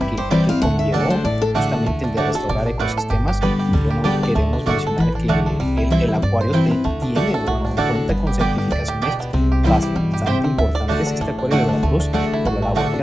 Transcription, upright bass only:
0.00 G1
0.62 D2
1.24 A1
1.86 D2
2.49 A1
3.10 G1
3.73 D2
4.36 D2
4.67 G1
4.98 A1
5.29 B1
5.60 C2
6.23 G2
6.85 D2
7.47 B1
7.79 A1
8.09 G1
8.71 D2
9.34 C2
9.95 G2
10.58 D2
11.20 A1
11.83 D2
12.45 A1

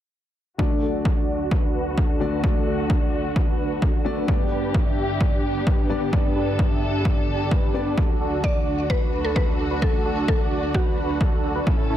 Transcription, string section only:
0.59 D2 D3 A3 F#4
4.28 G2 B3 G4
6.13 A4
7.97 D2 A3 F#4
11.67 A2 E3 C#4 A4

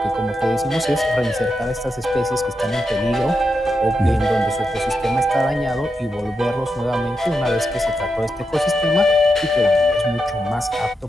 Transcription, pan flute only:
0.72 E5
0.84 D5
0.97 D#5
1.23 B4
2.04 B4
2.58 D5
2.68 E5 G5
2.86 D5
3.13 C5
3.20 D5
3.27 C5
4.22 E5
4.74 G5
4.90 A5
5.03 G5
5.29 D#5
7.18 E5
7.31 D5
7.44 B4
7.58 D5
7.73 E5
8.54 D5
9.35 D5
10.72 F#5

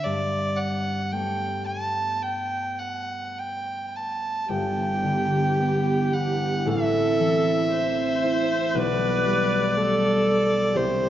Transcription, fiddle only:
0.04 D5
0.56 F#5
1.12 G5
1.66 A5
2.22 G5
2.79 F#5
3.39 G5
3.96 A5
4.50 G5
6.14 F#5
6.68 E5
8.69 E5
8.77 D5
10.76 C5

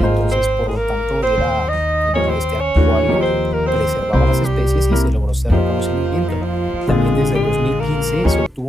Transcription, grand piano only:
0.03 A#3 D#4 G#4 C5
2.15 F3 A#3 D#4 G4
2.77 E3 A3 D4 F#4
3.08 F3 A#3 D#4 G4
4.14 A#3 C4 E4 G4
4.91 A#3 C4 E4 A#4
5.52 F3 A#3 D#4 G4
6.88 D3 G#3 C4 F4
8.25 F3 A#3 D#4 G4

